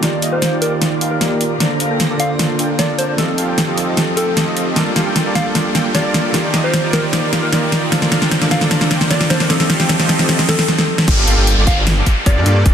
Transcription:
Already playing: A#3 G4 D5 F5, riser
0.01 D#3 A#3 D#4 F4 G4 D5, snare, closed hi-hat
0.22 A#3 D#4 F4 G4 D#5, closed hi-hat
0.32 A#3 D#4 F4 G4 C5 F5
0.42 snare, closed hi-hat
0.52 A#3 D#4 F4 G4 D5
0.60 D#3 D#4 F4 G4 A#4, closed hi-hat
0.64 D5
0.82 snare, closed hi-hat
1.01 A#3 D#4 F4 G4 F5, closed hi-hat
1.11 A#4
1.21 A#3 D#4 F4 G4 D5, snare, closed hi-hat
1.41 closed hi-hat
1.58 D3 A#3 D4 F4 A4 D5, snare, closed hi-hat
1.62 C5
1.80 A#3 D4 F4 A4 F5, closed hi-hat
1.90 A#3 D4 F4 A4 G5
2.00 snare, closed hi-hat
2.10 A#3 D4 F4 A4 D5
2.18 D3 D4 F4 A4 F5, closed hi-hat
2.22 C5
2.39 snare, closed hi-hat
2.59 A#3 D4 F4 A4 G5, closed hi-hat
2.79 A#3 D4 F4 A4 D5, snare, closed hi-hat
2.98 C5, closed hi-hat
3.09 C5
3.16 F3 A3 C4 D#4 F4 G4 A4 C5 D#5, snare, closed hi-hat
3.20 A4
3.28 A4
3.38 C4 F4 G4 A4 F5, closed hi-hat
3.48 C4 F4 G4 A4 G5
3.58 snare, closed hi-hat
3.68 C4 F4 G4 A4 D#5
3.75 F3 C4 D#4 G4, closed hi-hat
3.80 A4
3.97 snare, closed hi-hat
4.17 C4 F4 G4 A4 G5, closed hi-hat
4.37 C4 F4 G4 A4 D#5, snare, closed hi-hat
4.57 closed hi-hat
4.74 G3 A#3 D4 F4 G4 A4 D5 A5, snare, closed hi-hat
4.78 A#4
4.96 A#3 F4 G4 A4 F5, snare, closed hi-hat
5.06 A#3 F4 G4 A4 G5
5.16 snare, closed hi-hat
5.26 A#3 F4 G4 A4 D5
5.33 G3 A#3 D4 F4 A4 F5, snare, closed hi-hat
5.55 snare, closed hi-hat
5.75 A#3 F4 G4 A4 G5, snare, closed hi-hat
5.94 A#3 F4 G4 A4 D5, snare, closed hi-hat
6.14 snare, closed hi-hat
6.32 D#3 A#3 D#4 F4 G4 D5, snare, closed hi-hat
6.54 A#3 D#4 F4 G4 D#5, snare, closed hi-hat
6.64 A#3 D#4 F4 G4 C5 F5
6.74 snare, closed hi-hat
6.84 A#3 D#4 F4 G4 D5
6.91 D#3 D#4 F4 G4 A#4, snare, closed hi-hat
6.95 D5
7.13 snare, closed hi-hat
7.33 A#3 D#4 F4 G4 F5, snare, closed hi-hat
7.43 A#4
7.52 A#3 D#4 F4 G4 D5, snare, closed hi-hat
7.72 snare, closed hi-hat
7.90 D3 A#3 D4 F4 A4 D5, snare, closed hi-hat
7.94 C5
8.02 snare
8.12 A#3 D4 F4 A4 F5, snare, closed hi-hat
8.22 A#3 D4 F4 A4 G5, snare
8.31 snare, closed hi-hat
8.42 A#3 D4 F4 A4 D5, snare
8.49 D3 D4 F4 A4 F5, snare, closed hi-hat
8.53 C5
8.61 snare
8.71 snare, closed hi-hat
8.81 snare
8.91 A#3 D4 F4 A4 G5, snare, closed hi-hat
9.01 snare
9.10 A#3 D4 F4 A4 D5, snare, closed hi-hat
9.21 snare
9.30 C5, snare, closed hi-hat
9.40 C5, snare
9.48 F3 G3 C4 D#4 F4 G4 A4 C5 D#5, snare, closed hi-hat
9.60 A4, snare
9.70 C4 F4 G4 A4 F5, snare, closed hi-hat
9.80 C4 F4 G4 A4 G5, snare
9.89 snare, closed hi-hat
9.99 C4 F4 G4 A4 D#5, snare
10.07 F3 C4 D#4 G4 A4, snare, closed hi-hat
10.19 snare
10.29 snare, closed hi-hat
10.39 snare
10.48 A4, snare, closed hi-hat
10.59 snare
10.68 snare
10.79 snare
10.98 snare
11.08 G1 A#3 F4 G4 A4 D5, kick, closed hi-hat, crash, downlifter
11.27 G1 A#3 F4 G4 A4 F5, closed hi-hat
11.38 G1 A#3 F4 G4 A4 G5
11.47 closed hi-hat
11.57 G1 A#3 F4 G4 A4 D5
11.67 F5, kick, closed hi-hat
11.87 snare, closed hi-hat
12.06 kick, closed hi-hat
12.26 G1 A#3 F4 G4 A4 D5 F5, kick, closed hi-hat
12.36 G2 A#3 F4 G4 A4 D5
12.46 G2 A#3 F4 G4 A4 D5, closed hi-hat
12.66 D#1 A#3 D#4 F4 G4 D5, kick, closed hi-hat

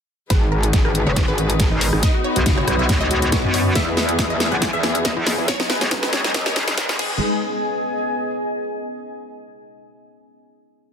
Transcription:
0.30 G#1 G#3 B3 D#4 B4, kick, snare, closed hi-hat, riser
0.39 D#4 G#4
0.52 A#4 D#5
0.63 D#4, closed hi-hat
0.73 G#1 D#4, kick, snare, closed hi-hat
0.84 A#4 B5, cross-stick
0.95 D#4, closed hi-hat
1.06 F#1 C#5
1.16 D#4, kick, snare, closed hi-hat
1.28 G#1 B4
1.38 D#4, closed hi-hat
1.50 D#4, closed hi-hat
1.60 A#4, kick, snare, closed hi-hat
1.71 G#1 D#4
1.81 A#4, open hi-hat
1.93 G#1 D#4, cross-stick
2.03 B3 F#4 D#5, kick, snare, closed hi-hat
2.13 F#4
2.24 C#5
2.36 B1 F#4, closed hi-hat
2.46 F#1 F#4, kick, snare, closed hi-hat
2.57 C#5, cross-stick
2.67 B1 F#4, cross-stick, closed hi-hat
2.79 E5
2.89 C#2 F#4, kick, snare, closed hi-hat
3.01 D#5
3.11 F#4, closed hi-hat
3.22 F#4, closed hi-hat
3.32 B1 C#5, kick, snare, closed hi-hat
3.44 F#2 F#4
3.54 C#5, open hi-hat
3.66 F#4
3.75 E2 E3 G#4 E5, kick, snare, closed hi-hat
3.84 E4 E5
3.88 G#4
3.97 D#5, snare
4.09 E4, closed hi-hat
4.19 E2 E4, kick, snare, closed hi-hat
4.30 D#5
4.37 E4 G#5, snare, closed hi-hat
4.52 B1 F#5
4.62 E4, kick, snare, closed hi-hat
4.73 E2 E5
4.83 E4, snare, closed hi-hat
4.95 E4, closed hi-hat
5.05 D#5, kick, snare, closed hi-hat
5.16 E2 E4
5.26 D#5, snare, open hi-hat
5.38 E2 E4
5.48 C#3 G#3 C#4 D#4 C#5, kick, snare, closed hi-hat
5.60 C#4, snare
5.70 B4, snare
5.81 C#2 C#4 D#5, snare, closed hi-hat
5.91 B1 C#4, kick, snare, closed hi-hat
6.03 B4, snare
6.13 C#2 C#4, snare, closed hi-hat
6.24 D#5, snare
6.34 D#2 C#4, kick, snare, closed hi-hat
6.46 C#5, snare
6.56 G#1 C#4, snare, closed hi-hat
6.68 C#4, snare, closed hi-hat
6.78 D#2 A#4, kick, snare, closed hi-hat
6.89 C#4, snare
6.99 G#1 G#3 B3 D#4 G#4 B4, kick, crash
7.06 G#4
7.35 D#5
7.40 G#5

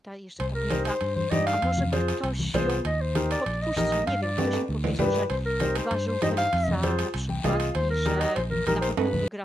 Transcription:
0.40 C2 C5, high conga, high timbale, long guiro
0.55 A#4
0.70 D#4 G4 C5, high conga, high timbale, short guiro
0.85 C5, high timbale, short guiro
1.01 G2, high conga, high timbale, long guiro
1.16 C5, high conga
1.31 G2 D#4 G4 D5 D#5, high conga, high timbale, low timbale, short guiro
1.46 F5, high timbale, short guiro
1.62 F2, high conga, high timbale, long guiro
1.78 high conga, low conga
1.92 F4 G#4 C5, high conga, high timbale, short guiro
2.08 high timbale, short guiro
2.23 C2, high conga, high timbale, long guiro
2.39 high conga
2.54 C2 F4 G#4 C5, high conga, low conga, high timbale, low timbale, short guiro
2.70 high timbale, short guiro
2.85 D#2 D#5, high conga, high timbale, long guiro
3.01 C5
3.15 D#4 G4 A#4, high conga, high timbale, short guiro
3.31 D5, high timbale, short guiro
3.46 A#1, high conga, high timbale, long guiro
3.62 D#5
3.76 A#1 D#4 G4 A#4 D#5, high conga, high timbale, short guiro
3.92 high timbale, short guiro
4.07 G2 F5, high conga, high timbale, long guiro
4.22 D5
4.38 D4 G4 B4, high conga, high timbale, short guiro
4.53 high timbale, short guiro
4.68 D2, high conga, long guiro
4.84 high conga, low timbale
4.99 G2 D4 G4 B4, high conga, low conga, low timbale, short guiro
5.14 low timbale, short guiro
5.30 C2 C5, high conga, high timbale, long guiro
5.45 A#4
5.60 D#4 G4 C5, high conga, high timbale, short guiro
5.75 C5, high timbale, short guiro
5.91 G2, high conga, high timbale, long guiro
6.07 C5
6.21 G2 D#4 G4 C5 D#5, high conga, high timbale, low timbale, short guiro
6.37 F5, high timbale, short guiro
6.53 F2, high conga, high timbale, long guiro
6.68 high conga, low conga
6.83 F4 G#4 C5, high conga, high timbale, short guiro
6.98 high timbale, short guiro
7.14 C2, high conga, high timbale, long guiro
7.29 G5, high conga
7.44 C2 F4 G#4 D#5 F5, high conga, low conga, high timbale, low timbale, short guiro
7.60 high timbale, short guiro
7.75 D#2 C5, high conga, high timbale, long guiro
7.90 A#4
8.05 D#4 G4 A#4, high conga, high timbale, short guiro
8.20 D#5, high timbale, short guiro
8.35 A#1 C5, high conga, high timbale, long guiro
8.50 A#4, high conga
8.66 A#1 D#4 G4 A#4, high conga, high timbale, short guiro
8.81 C5, high timbale, short guiro
8.97 G2 B4, high conga, high timbale, long guiro
9.13 high conga, low conga

